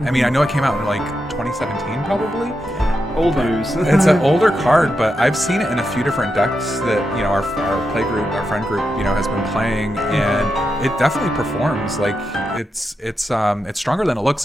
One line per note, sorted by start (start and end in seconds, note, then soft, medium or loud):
0.08 0.30 F#1 medium
0.08 0.30 F#2 medium
0.08 0.22 B4 medium
0.08 0.23 B5 medium
0.24 0.38 C5 medium
0.24 0.39 C6 medium
0.38 0.64 G1 medium
0.38 0.64 G2 medium
0.38 0.53 D5 medium
0.38 0.53 D6 loud
0.55 0.68 B4 medium
0.55 0.69 B5 medium
0.69 0.85 D3 soft
0.69 0.86 B3 soft
0.69 0.86 D4 medium
0.69 0.83 C5 medium
0.69 0.84 C6 loud
0.84 0.98 B4 medium
0.84 0.99 B5 medium
0.99 1.24 D2 medium
0.99 1.24 D3 medium
0.99 1.27 A4 medium
0.99 1.29 A5 medium
1.29 1.46 D3 soft
1.29 1.46 B3 soft
1.29 1.46 D4 soft
1.29 1.44 B4 medium
1.29 1.44 B5 medium
1.45 1.59 C5 medium
1.45 1.59 C6 medium
1.60 1.85 G1 medium
1.60 1.85 G2 medium
1.60 1.74 B4 medium
1.60 1.74 B5 loud
1.75 2.03 A4 medium
1.75 2.04 A5 medium
1.90 2.06 D3 medium
1.90 2.06 B3 soft
1.90 2.07 D4 medium
2.04 2.32 G4 medium
2.04 2.34 G5 medium
2.19 2.44 D2 medium
2.19 2.44 D3 medium
2.35 2.62 A4 medium
2.35 2.64 A5 medium
2.49 2.65 D3 medium
2.49 2.66 B3 medium
2.49 2.66 D4 medium
2.64 2.79 B4 medium
2.64 2.79 B5 medium
2.79 3.04 A1 medium
2.79 3.04 A2 medium
2.79 2.93 A4 medium
2.79 2.94 A5 loud
2.94 3.22 G4 medium
2.94 3.23 G5 medium
3.09 3.25 D3 medium
3.09 3.25 C4 medium
3.09 3.25 D4 medium
3.22 3.51 F#4 medium
3.22 3.53 F#5 loud
3.36 3.62 D2 medium
3.36 3.62 D3 medium
3.52 3.81 E4 medium
3.52 3.83 E5 medium
3.68 3.85 D3 medium
3.68 3.84 C4 medium
3.68 3.85 D4 medium
3.84 3.98 F#4 medium
3.84 3.98 F#5 medium
3.99 4.24 G1 medium
3.99 4.24 G2 medium
3.99 4.27 G4 medium
3.99 4.27 D5 medium
3.99 4.28 G5 loud
4.28 4.45 G3 medium
4.28 4.45 B3 medium
4.28 4.45 D4 medium
4.28 4.42 F#4 medium
4.28 4.43 F#5 loud
4.43 4.85 G4 medium
4.43 4.88 G5 loud
4.58 4.83 D2 medium
4.58 4.83 D3 medium
4.88 5.05 G3 medium
4.88 5.05 B3 soft
4.88 5.05 D4 medium
4.88 5.02 E5 medium
4.88 5.03 E6 loud
5.04 5.18 F#5 medium
5.04 5.18 F#6 medium
5.18 5.43 C2 medium
5.18 5.43 C3 medium
5.18 5.32 G5 medium
5.18 5.33 G6 loud
5.34 5.48 E5 medium
5.34 5.48 E6 loud
5.49 5.65 G3 medium
5.49 5.65 C4 medium
5.49 5.66 E4 medium
5.49 5.63 F#5 medium
5.49 5.63 F#6 loud
5.64 5.77 E5 medium
5.64 5.78 E6 loud
5.78 6.03 G1 loud
5.78 6.03 G2 medium
5.78 6.06 D5 medium
5.78 6.07 D6 loud
6.08 6.24 G3 medium
6.08 6.25 C4 medium
6.08 6.25 E4 medium
6.08 6.22 E5 medium
6.08 6.23 E6 loud
6.22 6.37 F#5 medium
6.22 6.37 F#6 loud
6.37 6.62 C2 medium
6.37 6.62 C3 loud
6.37 6.52 E5 medium
6.37 6.52 E6 loud
6.52 6.80 D5 medium
6.52 6.82 D6 loud
6.67 6.83 G3 medium
6.67 6.84 C4 medium
6.67 6.84 E4 medium
6.81 7.10 C5 medium
6.81 7.11 C6 loud
6.97 7.22 G1 loud
6.97 7.22 G2 loud
7.12 7.40 D5 medium
7.12 7.41 D6 loud
7.27 7.43 G3 medium
7.27 7.44 C4 medium
7.27 7.44 E4 medium
7.43 7.56 E5 medium
7.43 7.57 E6 loud
7.57 7.82 D2 medium
7.57 7.82 D3 loud
7.57 7.71 D5 loud
7.57 7.72 D6 loud
7.71 8.00 C5 medium
7.71 8.01 C6 loud
7.87 8.03 G3 medium
7.87 8.04 F4 medium
7.87 8.04 G4 medium
8.01 8.29 B4 medium
8.01 8.31 B5 loud
8.17 8.42 G1 loud
8.17 8.42 G2 loud
8.31 8.60 A4 medium
8.31 8.61 A5 loud
8.48 8.63 G3 medium
8.48 8.64 F4 medium
8.48 8.64 G4 medium
8.62 8.76 B4 medium
8.62 8.77 B5 loud
8.77 9.02 C2 medium
8.77 9.02 C3 loud
8.77 9.05 C5 medium
8.77 9.05 G5 medium
8.77 9.06 C6 loud
9.06 9.22 G3 medium
9.06 9.23 E4 medium
9.06 9.23 G4 medium
9.06 9.20 B4 medium
9.06 9.21 B5 loud
9.22 9.63 C5 medium
9.22 9.66 C6 loud
9.37 9.62 G1 loud
9.37 9.62 G2 loud
9.68 9.84 G3 medium
9.68 9.84 E4 medium
9.68 9.84 G4 medium
9.97 10.21 C#2 loud
9.97 10.21 C#3 loud
9.97 10.10 E5 loud
9.97 10.11 E6 loud
10.11 10.25 C#5 medium
10.11 10.25 C#6 loud
10.26 10.42 G3 medium
10.26 10.42 E4 medium
10.26 10.43 G4 medium
10.26 10.40 D5 medium
10.26 10.40 D6 loud
10.41 10.55 C#5 medium
10.41 10.55 C#6 loud
10.55 10.81 C#2 medium
10.55 10.80 C#3 medium
10.55 10.83 A#4 medium
10.55 10.84 G5 medium
10.55 10.85 A#5 loud
10.85 11.02 G3 medium
10.85 11.02 E4 medium
10.85 11.03 G4 medium
10.85 11.00 C#5 medium
10.85 11.00 C#6 loud
11.01 11.15 E5 medium
11.01 11.15 E6 loud
11.15 11.40 D2 medium
11.15 11.40 D3 loud
11.15 12.01 D5 medium
11.15 12.01 A5 medium
11.15 12.04 D6 loud
11.45 11.61 A3 medium
11.45 11.62 C4 medium
11.45 11.62 F#4 medium
11.75 12.00 A1 loud
11.75 12.00 A2 medium
12.04 12.21 A3 medium
12.04 12.21 C4 medium
12.04 12.21 F#4 medium
12.04 12.32 F#5 medium
12.04 12.34 F#6 loud
12.34 12.58 G1 medium
12.34 12.58 G2 loud
12.34 12.48 G5 medium
12.34 12.49 G6 loud
12.50 12.58 E5 medium
12.50 12.58 E6 loud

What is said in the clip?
I mean, I know it came out in like 2017 probably. Yeah. Old news. it's an older card, but I've seen it in a few different decks that you know our our play group, our friend group, you know, has been playing, and it definitely performs. Like it's it's um it's stronger than it looks.